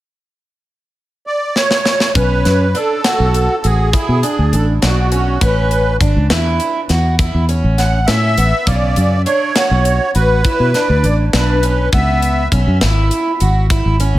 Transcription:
1.27 1.57 D5 medium
1.56 2.12 C#5 medium
1.56 snare medium
1.71 snare medium
1.85 snare medium
2.00 snare medium
2.15 2.43 B1 medium
2.15 2.65 C#4 medium
2.15 2.77 B4 medium
2.15 kick loud
2.15 closed hi-hat medium
2.45 2.73 F#2 medium
2.45 snare soft
2.45 closed hi-hat medium
2.75 2.99 D4 medium
2.75 3.67 A4 medium
2.75 closed hi-hat medium
3.04 3.54 F#4 medium
3.04 snare loud
3.04 closed hi-hat medium
3.20 3.47 B1 medium
3.34 closed hi-hat medium
3.64 3.92 A1 medium
3.64 3.88 F#4 medium
3.64 4.56 G#4 medium
3.64 closed hi-hat medium
3.93 4.18 E4 medium
3.93 kick medium
3.93 closed hi-hat medium
4.09 4.22 B2 medium
4.23 4.72 D4 medium
4.23 closed hi-hat soft
4.39 4.52 D2 medium
4.52 4.80 A1 medium
4.52 4.66 A4 medium
4.52 closed hi-hat soft
4.82 5.38 B1 medium
4.82 5.07 D4 medium
4.82 5.43 F#4 medium
4.82 snare medium
4.82 closed hi-hat medium
5.12 5.37 C#4 medium
5.12 closed hi-hat medium
5.41 5.97 A1 medium
5.41 5.91 C#4 medium
5.41 5.97 B4 medium
5.41 kick medium
5.41 closed hi-hat medium
5.71 closed hi-hat soft
6.01 6.14 G#1 medium
6.01 6.26 D4 medium
6.01 kick medium
6.01 closed hi-hat medium
6.16 6.30 C#2 medium
6.30 6.58 E2 medium
6.30 6.80 E4 medium
6.30 snare loud
6.30 closed hi-hat medium
6.60 closed hi-hat medium
6.89 7.31 E2 medium
6.89 7.14 F#4 medium
6.89 snare soft
6.89 closed hi-hat medium
7.19 7.44 E4 medium
7.19 kick medium
7.19 closed hi-hat medium
7.34 7.62 E2 medium
7.49 7.98 C#4 medium
7.49 closed hi-hat soft
7.64 8.05 A1 medium
7.78 8.09 F#5 medium
7.78 snare soft
7.78 closed hi-hat medium
8.07 8.36 A2 medium
8.07 8.33 C#4 medium
8.07 8.68 E5 medium
8.07 snare medium
8.07 closed hi-hat medium
8.37 8.51 A1 medium
8.37 8.62 B3 medium
8.37 closed hi-hat medium
8.67 8.95 B1 medium
8.67 9.16 C#3 medium
8.67 9.22 D5 medium
8.67 kick medium
8.67 closed hi-hat medium
8.96 9.25 F#2 medium
8.96 closed hi-hat medium
9.26 9.51 D4 medium
9.26 10.11 C#5 medium
9.26 closed hi-hat medium
9.56 10.05 F#4 medium
9.56 snare loud
9.56 closed hi-hat medium
9.71 9.98 B1 medium
9.85 closed hi-hat medium
10.15 10.43 A1 medium
10.15 10.40 F#4 medium
10.15 11.07 B4 medium
10.15 closed hi-hat soft
10.44 10.70 E4 medium
10.44 kick loud
10.44 closed hi-hat medium
10.60 10.73 B2 medium
10.74 11.24 D4 medium
10.74 snare soft
10.74 closed hi-hat soft
10.89 11.03 D2 medium
11.04 11.31 A1 medium
11.04 11.18 D5 medium
11.04 closed hi-hat soft
11.33 11.89 B1 medium
11.33 11.58 D4 medium
11.33 11.89 B4 medium
11.33 snare loud
11.33 closed hi-hat medium
11.63 11.88 C#4 medium
11.63 closed hi-hat medium
11.93 12.48 C#2 medium
11.93 12.42 B3 medium
11.93 12.48 E5 medium
11.93 kick loud
11.93 closed hi-hat medium
12.22 closed hi-hat medium
12.52 12.66 B1 medium
12.52 12.77 C#4 medium
12.52 kick medium
12.52 closed hi-hat medium
12.67 12.81 F#2 medium
12.81 13.09 G#1 medium
12.81 13.31 E4 medium
12.81 snare medium
12.81 closed hi-hat medium
13.11 closed hi-hat medium
13.40 13.82 G#1 medium
13.40 13.65 F#4 medium
13.40 closed hi-hat medium
13.70 13.95 E4 medium
13.70 kick loud
13.70 closed hi-hat medium
13.85 14.13 G#1 medium
14.00 14.18 C#4 medium
14.00 closed hi-hat medium
14.15 14.18 C#2 medium

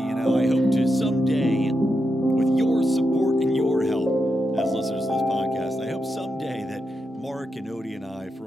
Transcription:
0.00 0.23 C2 soft
0.00 0.23 E3 soft
0.00 0.23 A3 soft
0.00 0.23 E4 soft
0.00 0.23 A4 soft
0.00 0.26 E5 soft
0.26 3.29 C2 soft
0.26 3.28 C5 soft
0.64 3.66 G2 soft
1.00 4.02 C3 soft
1.41 4.43 E3 soft
1.81 4.84 G3 soft
2.22 5.25 C4 soft
2.67 5.69 E4 soft
3.12 6.14 G4 soft
3.58 6.61 A4 soft
4.06 7.09 C5 soft
4.58 7.60 E5 soft
5.10 7.93 G5 soft

